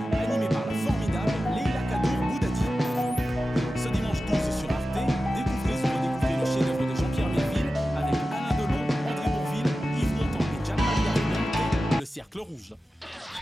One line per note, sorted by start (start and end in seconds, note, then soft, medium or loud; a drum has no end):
0.00 0.11 A2 medium
0.00 0.11 E3 medium
0.00 0.31 E3 medium
0.00 0.12 G#3 medium
0.00 0.32 G#3 medium
0.00 0.12 C#4 medium
0.00 0.70 C#4 medium
0.00 0.12 E4 medium
0.00 0.51 E4 medium
0.00 0.14 A4 medium
0.00 0.13 G#5 medium
0.11 1.64 A2 medium
0.11 1.08 A2 medium
0.11 0.58 A2 medium
0.11 1.64 E3 medium
0.11 1.64 G#3 medium
0.11 1.65 C#4 medium
0.11 1.65 E4 medium
0.11 1.67 A4 medium
0.11 0.32 E5 medium
0.11 kick medium
0.11 open hi-hat soft
0.29 1.27 E3 medium
0.29 0.66 C#5 medium
0.51 0.88 G#3 medium
0.51 snare loud
0.51 open hi-hat soft
0.70 0.85 A2 medium
0.70 1.07 E4 medium
0.89 1.04 A1 medium
0.89 1.66 G#3 medium
0.89 kick medium
0.89 open hi-hat soft
1.08 1.53 A1 medium
1.08 1.66 E4 medium
1.08 kick medium
1.25 1.66 C#4 medium
1.25 1.30 E5 medium
1.25 snare medium
1.25 open hi-hat soft
1.45 1.66 E3 medium
1.45 1.90 F#5 medium
1.65 2.26 B1 medium
1.65 3.16 B2 medium
1.65 2.61 B2 medium
1.65 3.17 D#3 medium
1.65 3.17 F#3 medium
1.65 3.17 B3 medium
1.65 3.18 D#4 medium
1.65 3.18 A4 medium
1.65 kick medium
1.65 open hi-hat soft
1.85 2.80 D#3 medium
1.93 2.23 G#5 loud
2.04 2.41 A3 medium
2.04 snare loud
2.04 open hi-hat medium
2.21 2.60 F#4 medium
2.21 2.77 A5 medium
2.42 2.62 B1 medium
2.42 3.37 A3 medium
2.42 kick medium
2.42 open hi-hat soft
2.61 3.06 B2 medium
2.61 3.56 F#4 medium
2.61 kick medium
2.79 3.75 B3 medium
2.79 2.99 A5 medium
2.79 snare medium
2.79 open hi-hat soft
2.97 3.37 D#3 medium
2.97 3.37 F#5 loud
3.17 4.69 B2 medium
3.17 3.63 B2 medium
3.17 4.13 B2 medium
3.17 4.69 D#3 medium
3.17 4.69 F#3 medium
3.17 4.70 B3 medium
3.17 4.70 D#4 medium
3.17 4.70 A4 medium
3.17 kick medium
3.17 open hi-hat soft
3.36 4.33 D#3 medium
3.36 3.72 D#5 medium
3.56 3.94 A3 medium
3.56 snare loud
3.56 open hi-hat soft
3.75 3.90 B2 medium
3.75 4.13 F#4 medium
3.94 4.09 B1 medium
3.94 4.71 A3 medium
3.94 kick medium
3.94 open hi-hat soft
4.13 4.58 B1 medium
4.13 4.71 F#4 medium
4.13 kick medium
4.30 4.71 B3 medium
4.30 4.70 D#5 medium
4.30 snare medium
4.30 open hi-hat soft
4.52 4.71 D#3 medium
4.68 5.30 C2 medium
4.68 6.20 C3 medium
4.68 5.66 C3 medium
4.68 6.21 G3 medium
4.68 6.21 C4 medium
4.68 4.99 E5 medium
4.68 kick loud
4.68 open hi-hat soft
4.72 6.22 E4 medium
4.90 5.85 E3 medium
4.96 5.27 F#5 loud
5.08 5.46 G3 medium
5.08 snare loud
5.08 open hi-hat medium
5.26 5.64 E4 medium
5.26 5.82 G5 loud
5.46 5.67 C2 medium
5.46 6.42 G3 medium
5.46 kick medium
5.46 open hi-hat soft
5.65 6.10 C3 medium
5.65 6.60 E4 medium
5.65 kick medium
5.84 6.80 C4 medium
5.84 6.19 G5 medium
5.84 snare medium
5.84 open hi-hat soft
6.04 6.40 E3 medium
6.21 7.54 C3 medium
6.21 6.68 C3 loud
6.21 7.18 C3 medium
6.21 7.54 G3 medium
6.21 7.55 C4 medium
6.21 7.55 E4 medium
6.21 6.40 E5 medium
6.21 kick medium
6.21 open hi-hat soft
6.42 7.37 E3 medium
6.42 6.77 C5 medium
6.61 6.98 G3 medium
6.61 snare loud
6.61 open hi-hat soft
6.79 6.95 C3 medium
6.79 7.16 E4 medium
6.99 7.14 C2 medium
6.99 7.56 G3 medium
6.99 kick medium
6.99 open hi-hat soft
7.17 7.48 A1 medium
7.17 7.56 E4 medium
7.17 kick medium
7.36 7.56 C4 medium
7.36 7.76 D5 medium
7.36 snare medium
7.36 open hi-hat soft
7.55 8.16 D2 medium
7.55 9.06 D3 medium
7.55 7.74 D3 medium
7.55 9.06 F#3 medium
7.55 9.08 A3 medium
7.55 9.09 C#4 medium
7.55 kick medium
7.74 8.70 D3 medium
7.74 8.04 E5 medium
7.74 open hi-hat soft
7.94 8.12 A3 medium
8.02 8.32 F#5 medium
8.13 8.50 A3 medium
8.13 snare loud
8.13 open hi-hat medium
8.31 8.68 F#4 medium
8.31 8.51 G#5 medium
8.49 8.71 D2 medium
8.49 9.44 A3 medium
8.49 9.22 F#5 medium
8.49 kick loud
8.49 open hi-hat medium
8.69 9.14 D3 medium
8.69 9.64 F#4 medium
8.69 kick medium
8.89 9.84 C#4 medium
8.89 snare medium
8.89 open hi-hat soft
9.07 10.58 D3 medium
9.07 9.26 D3 medium
9.07 10.58 F#3 medium
9.07 10.59 A3 medium
9.07 10.59 C#4 medium
9.24 9.72 D3 medium
9.24 10.22 D3 medium
9.24 9.43 F#5 medium
9.24 kick medium
9.24 open hi-hat soft
9.44 9.63 A3 medium
9.44 9.98 A5 medium
9.64 10.01 A3 medium
9.64 snare loud
9.64 open hi-hat soft
9.83 9.98 D3 medium
9.83 10.20 F#4 medium
10.02 10.17 D2 medium
10.02 10.78 A3 medium
10.02 kick medium
10.02 open hi-hat soft
10.21 10.39 E1 medium
10.21 10.78 F#4 medium
10.21 kick medium
10.39 10.57 F#1 medium
10.39 10.77 C#4 medium
10.39 snare medium
10.39 open hi-hat soft
10.59 10.76 G#1 medium
10.59 10.77 D3 medium
10.77 10.93 A1 medium
10.77 11.15 A2 medium
10.77 11.15 A2 loud
10.77 11.15 E3 medium
10.77 11.16 E3 medium
10.77 11.16 G#3 loud
10.77 11.16 G#3 medium
10.77 12.00 C#4 medium
10.77 11.16 C#4 medium
10.77 11.17 C#4 loud
10.77 11.16 E4 loud
10.77 11.17 E4 loud
10.77 12.00 C#5 medium
10.77 12.00 E5 medium
10.77 11.56 B5 loud
10.77 kick loud
10.77 crash loud
10.97 11.42 A1 medium
10.97 kick medium
10.97 ride medium
11.15 11.33 A2 medium
11.15 11.35 A2 medium
11.15 11.34 E3 medium
11.15 11.35 E3 medium
11.15 11.35 G#3 medium
11.15 11.35 C#4 medium
11.15 11.36 C#4 loud
11.15 11.36 E4 medium
11.15 11.37 E4 medium
11.15 snare loud
11.15 ride loud
11.34 11.51 A2 medium
11.34 11.52 A2 medium
11.34 11.52 E3 medium
11.34 11.53 E3 medium
11.34 11.52 G#3 medium
11.34 11.53 G#3 medium
11.34 11.53 C#4 medium
11.34 11.54 E4 medium
11.34 11.55 E4 medium
11.34 ride medium
11.52 11.68 A1 medium
11.52 11.89 A2 medium
11.52 11.90 A2 medium
11.52 11.91 E3 loud
11.52 11.91 E3 medium
11.52 11.91 G#3 loud
11.52 11.90 G#3 medium
11.52 11.91 C#4 loud
11.52 11.91 C#4 medium
11.52 11.92 E4 medium
11.52 11.92 E4 loud
11.52 11.93 A5 loud
11.52 ride loud
11.72 12.00 A1 medium
11.72 kick medium
11.72 ride medium
11.91 12.00 A2 medium
11.91 12.00 E3 medium
11.91 12.00 G#3 loud
11.91 12.00 G#3 medium
11.91 12.00 C#4 medium
11.91 12.00 E4 medium
11.91 12.00 G#5 medium
11.91 snare loud
11.91 ride medium